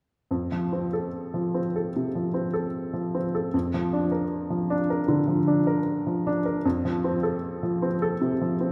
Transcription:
0.31 1.92 F2 soft
0.52 0.86 F3 soft
0.72 1.06 C4 soft
0.93 1.59 A4 soft
1.34 1.67 F3 soft
1.54 1.87 C4 soft
1.76 2.08 A4 soft
1.96 2.28 C3 soft
2.15 2.47 F3 soft
2.34 2.66 C4 soft
2.53 3.17 A4 soft
2.93 3.26 F3 soft
3.15 3.46 C4 soft
3.35 3.54 A4 soft
3.54 5.04 F2 soft
3.74 4.05 F3 soft
3.93 4.24 D4 soft
4.12 4.73 A#4 soft
4.50 4.81 F3 soft
4.70 5.00 D4 soft
4.90 5.20 A#4 soft
5.08 5.39 D3 soft
5.28 5.59 F3 soft
5.47 5.78 D4 soft
5.67 6.29 A#4 soft
6.07 6.37 F3 soft
6.27 6.57 D4 soft
6.46 6.65 A#4 soft
6.65 8.18 F2 soft
6.85 7.16 F3 soft
7.04 7.35 C4 soft
7.23 7.86 A4 soft
7.63 7.94 F3 soft
7.82 8.14 C4 soft
8.02 8.33 A4 soft
8.21 8.53 C3 soft
8.41 8.71 F3 soft
8.60 8.71 C4 soft

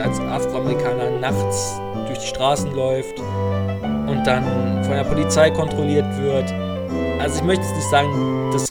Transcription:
0.00 0.61 A3 soft
0.00 0.62 C4 soft
0.00 0.63 E4 soft
0.04 0.63 C2 medium
0.04 0.63 C2 soft
0.04 0.66 G4 medium
0.04 0.21 C5 medium
0.20 0.35 D5 medium
0.36 0.51 B4 medium
0.52 0.67 C5 medium
0.64 1.26 D3 medium
0.64 1.26 D3 soft
0.64 1.27 C4 soft
0.64 1.27 D4 soft
0.64 1.29 F#4 medium
0.68 0.98 B4 medium
1.00 1.16 A4 medium
1.15 1.30 F#4 medium
1.27 1.90 G2 medium
1.27 1.90 G2 soft
1.27 3.15 B3 soft
1.27 3.16 D4 soft
1.27 2.55 G4 medium
1.27 1.86 B4 medium
1.94 2.53 A2 medium
1.94 2.53 A2 soft
1.94 2.24 D5 medium
2.25 2.59 C5 medium
2.57 3.16 F#2 soft
2.57 3.16 F#2 medium
2.57 2.89 B4 medium
2.90 3.20 A4 medium
3.17 3.78 G2 soft
3.17 3.79 G2 medium
3.17 4.39 B3 soft
3.17 4.40 G4 soft
3.21 3.50 B4 medium
3.21 3.85 E5 medium
3.52 3.58 D5 medium
3.68 3.74 E5 medium
3.83 4.46 D2 medium
3.83 4.41 D2 medium
3.83 4.47 D5 medium
3.83 3.91 F#5 medium
4.14 4.44 G5 medium
4.40 5.00 A3 soft
4.40 5.03 C4 soft
4.40 5.03 E4 soft
4.44 5.02 G2 soft
4.44 5.06 G2 medium
4.44 5.05 C5 medium
4.44 4.53 A5 medium
4.76 4.93 F#5 medium
4.91 5.08 E5 medium
5.01 5.64 A3 soft
5.01 6.86 D4 soft
5.01 6.87 F#4 soft
5.06 5.64 F#2 soft
5.06 5.67 F#2 medium
5.06 5.67 B4 medium
5.06 5.37 D5 medium
5.38 5.69 A5 medium
5.68 6.25 G2 soft
5.68 6.29 G2 medium
5.68 6.00 A4 medium
5.68 6.31 F#5 medium
5.99 6.91 D5 medium
6.29 6.87 F#2 soft
6.29 6.90 F#2 medium
6.29 6.59 E5 medium
6.60 6.77 D5 medium
6.76 6.90 C5 medium
6.88 7.49 E2 soft
6.88 7.54 E2 medium
6.88 8.09 C4 soft
6.88 8.10 G4 soft
6.88 8.16 C5 medium
6.88 7.23 E5 medium
7.21 7.37 F#5 medium
7.37 7.43 G5 medium
7.53 8.10 G2 soft
7.53 8.14 G2 medium
7.53 7.85 A5 medium
7.83 8.13 B5 medium
8.12 8.66 C3 medium
8.12 8.66 E4 soft
8.12 8.66 G4 soft
8.12 8.66 A4 medium
8.12 8.44 C6 medium
8.45 8.60 B5 medium
8.62 8.66 A5 medium

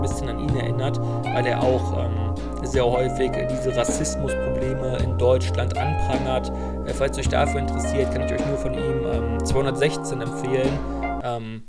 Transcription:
0.00 2.70 C4 medium
0.00 2.70 D4 medium
0.00 2.70 F4 medium
0.00 2.70 G#4 medium
0.00 0.46 D5 loud
0.11 0.46 A#1 medium
0.11 kick medium
0.11 closed hi-hat soft
0.48 1.20 A#2 loud
0.48 kick loud
0.48 closed hi-hat medium
1.23 1.59 A#2 medium
1.23 2.90 G#5 medium
1.23 closed hi-hat soft
1.61 2.33 F2 medium
1.61 snare loud
1.61 closed hi-hat medium
2.36 2.72 A#1 medium
2.36 snare soft
2.36 closed hi-hat soft
2.74 3.83 F1 loud
2.74 7.21 G3 medium
2.74 7.21 C4 medium
2.74 7.21 D#4 medium
2.74 7.21 A4 medium
2.74 kick loud
2.74 closed hi-hat medium
2.95 3.31 F5 medium
3.33 3.69 D#5 medium
3.50 snare soft
3.50 closed hi-hat medium
3.70 4.24 D#5 medium
3.87 4.59 C2 medium
3.87 snare loud
3.87 closed hi-hat medium
4.28 5.00 C5 medium
4.62 4.97 F1 medium
4.62 kick medium
4.62 closed hi-hat medium
4.99 5.71 F2 medium
4.99 kick loud
4.99 closed hi-hat medium
5.75 6.10 F2 medium
5.75 7.41 G#5 medium
5.75 closed hi-hat medium
6.12 6.84 C2 medium
6.12 snare medium
6.12 closed hi-hat medium
6.88 7.23 A#1 loud
6.88 snare soft
6.88 closed hi-hat soft
7.25 8.34 D#2 loud
7.25 11.21 C#4 medium
7.25 11.21 F4 medium
7.25 11.21 G4 medium
7.25 11.21 A#4 medium
7.25 kick loud
7.25 closed hi-hat medium
7.47 7.82 F5 medium
7.84 8.20 D#5 medium
8.01 snare soft
8.01 closed hi-hat medium
8.21 8.75 D#5 medium
8.38 9.09 A#1 medium
8.38 snare loud
8.38 closed hi-hat medium
8.77 9.49 A#4 medium
9.13 9.48 D#2 medium
9.13 kick medium
9.13 closed hi-hat medium
9.50 10.22 D#3 medium
9.50 kick loud
9.50 closed hi-hat medium
10.26 10.61 D#3 medium
10.26 closed hi-hat soft
10.63 11.21 A#1 medium
10.63 snare medium
10.63 closed hi-hat medium
11.03 11.21 F5 medium

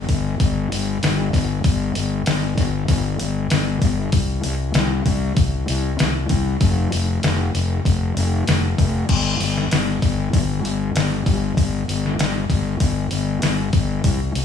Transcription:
0.09 0.34 G1 medium
0.09 kick medium
0.09 open hi-hat medium
0.40 0.65 G1 medium
0.40 kick loud
0.40 open hi-hat medium
0.72 0.97 G1 medium
0.72 open hi-hat medium
1.03 1.28 G1 loud
1.03 snare loud
1.03 open hi-hat medium
1.33 1.59 G1 loud
1.33 kick medium
1.33 open hi-hat medium
1.64 1.90 G1 medium
1.64 kick loud
1.64 open hi-hat medium
1.95 2.21 G1 medium
1.95 open hi-hat medium
2.26 2.52 G1 loud
2.26 snare loud
2.26 open hi-hat medium
2.58 2.83 G1 medium
2.58 kick medium
2.58 open hi-hat medium
2.88 3.14 G1 loud
2.88 kick loud
2.88 open hi-hat medium
3.19 3.46 G1 medium
3.19 open hi-hat medium
3.50 3.77 G1 loud
3.50 snare loud
3.50 open hi-hat medium
3.82 4.07 G1 loud
3.82 kick loud
3.82 open hi-hat medium
4.12 4.38 C2 loud
4.12 kick loud
4.12 open hi-hat medium
4.43 4.70 C2 medium
4.43 open hi-hat medium
4.74 5.00 C2 loud
4.74 snare loud
4.74 open hi-hat medium
5.05 5.31 C2 loud
5.05 kick medium
5.05 open hi-hat medium
5.37 5.62 C2 medium
5.37 kick loud
5.37 open hi-hat medium
5.68 5.94 C2 loud
5.68 open hi-hat medium
5.99 6.25 C2 loud
5.99 snare loud
5.99 open hi-hat medium
6.29 6.55 C2 loud
6.29 kick medium
6.29 open hi-hat medium
6.61 6.86 F1 loud
6.61 kick loud
6.61 open hi-hat medium
6.92 7.18 F1 medium
6.92 open hi-hat medium
7.23 7.49 F1 medium
7.23 snare loud
7.23 open hi-hat medium
7.55 7.80 F1 medium
7.55 open hi-hat medium
7.85 8.10 F1 medium
7.85 kick loud
7.85 open hi-hat medium
8.17 8.42 F1 loud
8.17 open hi-hat medium
8.47 8.73 F1 medium
8.47 snare loud
8.47 open hi-hat medium
8.78 9.04 F1 loud
8.78 kick medium
8.78 open hi-hat medium
9.09 9.34 G1 medium
9.09 kick loud
9.09 crash loud
9.40 9.65 G1 medium
9.40 open hi-hat medium
9.57 snare soft
9.71 9.97 G1 medium
9.71 snare loud
9.71 open hi-hat medium
10.02 10.27 G1 medium
10.02 kick medium
10.02 open hi-hat medium
10.33 10.58 G1 medium
10.33 kick loud
10.33 open hi-hat medium
10.64 10.89 G1 medium
10.64 open hi-hat medium
10.95 11.20 G1 medium
10.95 snare loud
10.95 open hi-hat medium
11.26 11.51 G1 medium
11.26 kick medium
11.26 open hi-hat medium
11.57 11.82 G1 loud
11.57 kick loud
11.57 open hi-hat medium
11.88 12.13 G1 medium
11.88 open hi-hat medium
12.06 snare soft
12.18 12.44 G1 medium
12.18 snare loud
12.18 open hi-hat medium
12.49 12.75 G1 medium
12.49 kick medium
12.49 open hi-hat medium
12.80 13.06 G1 loud
12.80 kick loud
12.80 open hi-hat medium
13.11 13.36 G1 medium
13.11 open hi-hat medium
13.42 13.68 G1 loud
13.42 snare loud
13.42 open hi-hat medium
13.73 13.99 G1 medium
13.73 kick medium
13.73 open hi-hat medium
14.04 14.29 C2 loud
14.04 kick loud
14.04 open hi-hat medium
14.35 14.45 C2 medium
14.35 open hi-hat medium

